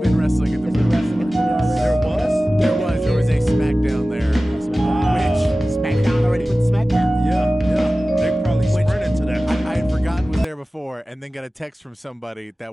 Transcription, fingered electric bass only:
0.06 0.43 B1 loud
0.75 0.89 A#1 medium
1.35 muted fingered electric bass stroke soft
1.60 2.12 B1 medium
2.21 muted fingered electric bass stroke soft
2.47 2.60 G#1 medium
3.05 3.43 A#1 medium
3.48 3.85 B1 loud
4.19 4.32 C#2 medium
4.77 muted fingered electric bass stroke soft
5.03 5.23 B1 medium
5.21 5.58 F#1 loud
5.62 muted fingered electric bass stroke soft
5.90 6.04 G#1 medium
6.07 6.29 A#1 medium
6.49 6.86 A#1 medium
6.91 8.15 B1 medium
8.21 muted fingered electric bass stroke soft
8.46 8.60 A#1 medium
8.64 8.86 G#1 medium
8.89 muted fingered electric bass stroke soft
9.07 9.44 C2 medium
9.76 9.89 C2 medium
9.93 10.35 C2 medium
10.35 10.45 C#2 medium

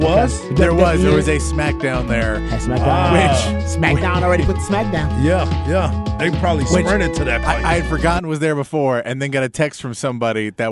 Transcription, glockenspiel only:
0.15 0.28 A5 loud
0.56 0.64 C#6 medium
0.83 0.96 A5 loud
1.25 1.33 C#6 medium
1.53 1.66 A5 loud
1.94 2.02 C#6 medium
2.08 2.16 A5 medium
2.20 2.34 E6 medium
2.62 2.70 A5 medium
2.75 2.89 G#5 loud
3.17 3.25 C#6 medium
3.45 3.58 G#5 loud
3.87 3.95 C#6 medium
4.15 4.27 G#5 loud
4.56 4.64 C#6 medium
4.83 4.96 G#5 loud
5.25 5.33 C#6 medium
5.52 5.65 G#5 loud
5.94 6.01 C#6 medium
6.20 6.33 G#5 loud
6.62 6.70 C#6 medium
6.90 7.03 G#5 loud
7.31 7.39 C#6 medium
7.58 7.71 A5 loud
7.99 8.07 C#6 medium

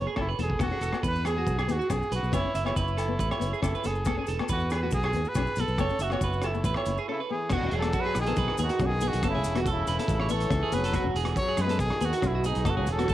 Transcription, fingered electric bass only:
0.17 0.37 F#1 medium
0.39 0.59 E1 medium
0.59 0.70 E1 medium
0.81 0.92 E1 medium
1.03 1.43 E2 medium
1.47 1.67 B1 medium
1.69 1.79 D#2 medium
1.90 2.00 B1 medium
2.12 2.22 B1 medium
2.23 2.32 B1 medium
2.32 2.43 F#1 loud
2.55 2.75 F#1 medium
2.76 3.16 F#1 medium
3.19 3.30 A1 medium
3.41 3.52 F#1 medium
3.62 3.73 F#1 medium
3.85 4.06 F#1 medium
4.06 4.17 E1 medium
4.28 4.39 E1 medium
4.49 4.89 E2 medium
4.92 5.12 B1 medium
5.13 5.24 D#2 medium
5.35 5.46 B1 loud
5.57 5.68 B1 medium
5.68 5.78 B1 loud
5.78 5.89 F#1 loud
5.99 6.19 F#1 medium
6.21 6.61 F#1 medium
6.64 6.75 A1 medium
6.86 6.97 F#1 medium
7.50 7.61 E1 loud
7.61 7.71 E1 medium
7.72 7.92 E1 medium
8.16 8.35 A#1 loud
8.37 8.47 B1 medium
8.59 8.69 D#2 medium
8.79 9.10 B1 loud
9.14 9.22 B1 medium
9.23 9.37 F#1 loud
9.35 9.44 C#2 medium
9.45 9.85 E1 medium
9.87 9.98 E1 medium
10.08 10.48 A1 medium
10.50 10.61 C#2 loud
10.72 10.93 F1 medium
10.93 11.04 E1 loud
11.05 11.14 E1 medium
11.14 11.35 E1 medium
11.58 11.78 F#2 loud
11.79 11.90 B1 medium
12.01 12.12 D#2 medium
12.22 12.53 B1 medium
12.56 12.64 B1 medium
12.65 12.78 F#1 loud
12.77 12.86 C#2 medium
12.86 13.13 E1 loud

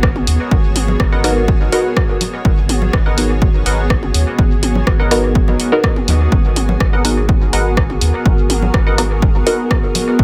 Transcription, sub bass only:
0.00 0.24 G#1 medium
0.27 0.38 D#2 medium
0.51 0.96 G#1 medium
1.00 1.69 G#1 medium
2.45 2.90 G#1 loud
2.93 3.63 G#1 medium
3.66 4.11 G#1 medium
4.14 4.25 D#2 medium
4.39 4.84 G#1 medium
4.87 5.56 G#1 medium
6.08 6.28 D#2 loud
6.32 6.77 G#1 loud
6.80 7.50 G#1 medium
7.53 7.98 G#1 medium
8.01 8.12 D#2 medium
8.26 8.71 G#1 loud
8.74 9.43 G#1 medium
10.19 10.24 G#1 loud

